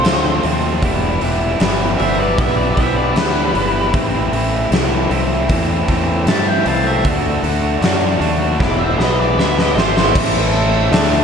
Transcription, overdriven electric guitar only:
0.04 0.42 F3 medium
0.04 0.43 A3 medium
0.04 0.43 C4 medium
0.04 0.44 F4 medium
0.43 0.80 F3 medium
0.43 0.80 A3 medium
0.43 0.81 C4 medium
0.43 0.81 F4 medium
0.82 1.21 E3 medium
0.82 1.21 G3 medium
0.82 1.22 B3 loud
0.82 1.23 E4 loud
1.22 1.59 E3 medium
1.22 1.59 G3 medium
1.22 1.60 B3 medium
1.22 1.61 E4 medium
1.60 1.98 E3 medium
1.60 1.97 G3 medium
1.60 1.98 B3 medium
1.60 1.99 E4 medium
1.98 2.37 E3 medium
1.98 2.38 G3 medium
1.98 2.38 B3 medium
1.98 2.39 E4 medium
2.38 2.76 E3 medium
2.38 2.76 G3 medium
2.38 2.77 B3 medium
2.38 2.77 E4 medium
2.77 3.14 E3 medium
2.77 3.15 G3 medium
2.77 3.15 B3 loud
2.77 3.16 E4 loud
3.15 3.53 E3 medium
3.15 3.54 G3 medium
3.15 3.54 B3 medium
3.15 3.55 E4 medium
3.54 3.91 E3 medium
3.54 3.91 G3 medium
3.54 3.92 B3 medium
3.54 3.92 E4 medium
3.94 4.30 A2 medium
3.94 4.31 E3 medium
3.94 4.31 A3 medium
3.94 4.32 C4 medium
3.94 4.32 E4 loud
4.32 4.70 A2 medium
4.32 4.71 E3 medium
4.32 4.71 A3 medium
4.32 4.71 C4 medium
4.32 4.72 E4 medium
4.71 5.08 A2 medium
4.71 5.09 E3 medium
4.71 5.10 A3 medium
4.71 5.10 C4 medium
4.71 5.10 E4 medium
5.10 5.48 A2 medium
5.10 5.48 E3 medium
5.10 5.48 A3 medium
5.10 5.49 C4 medium
5.10 5.49 E4 medium
5.49 5.86 A2 medium
5.49 5.87 E3 medium
5.49 5.87 A3 medium
5.49 5.88 C4 medium
5.49 5.88 E4 medium
5.87 6.26 A2 medium
5.87 6.26 E3 medium
5.87 6.27 A3 loud
5.87 6.27 C4 loud
5.87 6.28 E4 loud
6.27 6.64 A2 medium
6.27 6.65 E3 medium
6.27 6.65 A3 medium
6.27 6.66 C4 medium
6.27 6.66 E4 medium
6.65 7.02 A2 medium
6.65 7.02 E3 medium
6.65 7.02 A3 medium
6.65 7.03 C4 medium
6.65 7.03 E4 medium
7.05 7.42 D3 medium
7.05 7.43 A3 medium
7.05 7.44 D4 medium
7.05 7.44 F#4 loud
7.44 7.80 D3 medium
7.44 7.81 A3 medium
7.44 7.81 D4 medium
7.44 7.82 F#4 medium
7.81 8.18 D3 medium
7.81 8.19 A3 medium
7.81 8.20 D4 medium
7.81 8.20 F#4 medium
8.20 8.57 D3 medium
8.20 8.57 A3 medium
8.20 8.57 D4 medium
8.20 8.58 F#4 loud
8.59 8.96 E3 medium
8.59 8.97 G#3 medium
8.59 8.97 B3 medium
8.59 8.98 E4 loud
8.97 9.36 E3 medium
8.97 9.37 G#3 medium
8.97 9.38 B3 loud
8.97 9.38 E4 medium
9.37 9.75 E3 medium
9.37 9.75 G#3 medium
9.37 9.77 B3 medium
9.37 9.77 E4 medium
9.76 10.13 E3 medium
9.76 10.13 G#3 medium
9.76 10.13 B3 medium
9.76 10.13 E4 medium
10.15 10.91 A2 loud
10.15 10.92 E3 loud
10.15 10.91 A3 loud
10.92 11.23 D3 medium
10.92 11.23 A3 loud
10.92 11.23 D4 loud

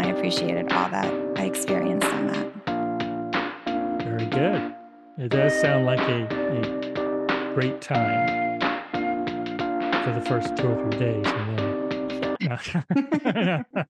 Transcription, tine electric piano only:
0.04 0.81 C3 medium
0.04 0.82 C4 medium
0.04 0.82 D#4 medium
0.04 0.82 G4 medium
0.04 0.82 D5 loud
1.03 1.64 C3 medium
1.03 1.64 C4 medium
1.03 1.64 D#4 medium
1.03 1.65 G4 medium
1.03 1.65 D5 loud
1.69 2.46 C3 medium
1.69 2.46 C4 medium
1.69 2.46 D#4 medium
1.69 2.47 G4 medium
1.69 2.47 D5 loud
2.68 3.45 A#2 medium
2.68 3.45 A#3 medium
2.68 3.45 D4 medium
2.68 3.45 F4 medium
2.68 3.45 F5 loud
3.66 4.28 A#2 medium
3.66 4.28 A#3 medium
3.66 4.28 D4 medium
3.66 4.28 F4 medium
3.66 4.28 F5 loud
4.33 4.65 A#2 medium
4.33 4.65 A#3 medium
4.33 4.65 D4 medium
4.33 4.66 F4 medium
4.33 4.66 F5 loud
5.32 6.09 C3 medium
5.32 6.09 C4 medium
5.32 6.09 D#4 medium
5.32 6.09 G4 medium
5.32 6.09 D#5 loud
6.30 6.92 C3 medium
6.30 6.92 C4 medium
6.30 6.92 D#4 medium
6.30 6.92 G4 medium
6.30 6.92 D5 loud
6.96 7.74 C3 medium
6.96 7.74 C4 medium
6.96 7.74 D#4 medium
6.96 7.74 G4 medium
6.96 7.74 D5 loud
7.95 8.73 A#2 medium
7.95 8.73 A#3 medium
7.95 8.73 D4 medium
7.95 8.73 F4 medium
7.95 8.73 F5 loud
8.93 9.55 A#2 medium
8.93 9.55 A#3 medium
8.93 9.55 D4 medium
8.93 9.55 F4 medium
8.93 9.55 F5 loud
9.60 10.22 A#2 medium
9.60 10.22 A#3 medium
9.60 10.22 D4 medium
9.60 10.22 F4 medium
9.60 10.22 F5 loud
10.25 10.56 A#2 medium
10.25 10.56 A#3 medium
10.25 10.56 D4 medium
10.25 10.57 F4 medium
10.25 10.57 F5 medium
10.59 11.36 C3 medium
10.59 11.37 C4 medium
10.59 11.37 D#4 medium
10.59 11.37 G4 medium
10.59 11.37 D5 loud
11.58 12.19 C3 medium
11.58 12.19 C4 medium
11.58 12.19 D#4 medium
11.58 12.19 G4 medium
11.58 12.20 D5 loud
12.24 12.36 C3 medium
12.24 12.36 C4 medium
12.24 12.36 D#4 medium
12.24 12.36 G4 medium
12.24 12.36 D5 loud

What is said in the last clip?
I appreciated all that I experienced on that. Very good. It does sound like a, a great time for the first two or three days. And then yeah.